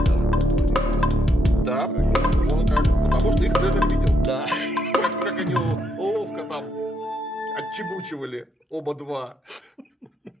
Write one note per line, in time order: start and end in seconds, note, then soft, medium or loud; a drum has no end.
0.00 5.60 A3 medium
0.00 5.60 D4 medium
0.00 5.60 F4 medium
0.05 0.57 D1 loud
0.05 5.62 E5 loud
0.05 kick loud
0.05 closed hi-hat medium
0.33 low woodblock soft
0.41 closed hi-hat medium
0.50 open hi-hat soft
0.58 1.62 D1 loud
0.58 kick medium
0.68 open hi-hat soft
0.76 snare loud
0.76 closed hi-hat medium
0.93 closed hi-hat soft
1.03 open hi-hat soft
1.03 low woodblock medium
1.11 closed hi-hat medium
1.28 kick loud
1.45 kick loud
1.45 closed hi-hat medium
1.80 closed hi-hat medium
1.98 2.84 D1 loud
2.15 snare loud
2.15 closed hi-hat medium
2.24 low woodblock medium
2.32 kick loud
2.32 open hi-hat medium
2.50 closed hi-hat medium
2.68 kick medium
2.77 low woodblock medium
2.85 3.36 D1 loud
2.85 kick loud
2.85 closed hi-hat medium
3.12 low woodblock soft
3.20 closed hi-hat medium
3.30 open hi-hat soft
3.37 4.24 D1 loud
3.37 kick medium
3.47 open hi-hat soft
3.55 snare loud
3.55 closed hi-hat medium
3.72 closed hi-hat soft
3.82 open hi-hat soft
3.82 low woodblock medium
3.90 closed hi-hat medium
4.07 kick loud
4.25 closed hi-hat medium
4.42 closed hi-hat soft
4.52 low woodblock soft
4.60 closed hi-hat medium
4.77 closed hi-hat soft
4.77 low woodblock soft
4.86 open hi-hat soft
4.94 snare loud
4.94 closed hi-hat medium
5.04 low woodblock medium
5.12 open hi-hat medium
5.22 snare soft
5.29 closed hi-hat medium
5.39 high tom medium
5.47 open hi-hat soft
5.47 mid tom medium
5.56 mid tom soft
5.56 low woodblock medium
5.59 mid tom soft
5.61 mid tom soft
5.63 8.12 A3 medium
5.63 8.12 D4 medium
5.63 8.12 F4 medium
5.63 8.12 A4 medium
5.63 8.12 D5 medium
5.63 8.12 A5 medium
5.63 mid tom medium
5.65 mid tom medium
5.68 mid tom medium
5.71 mid tom medium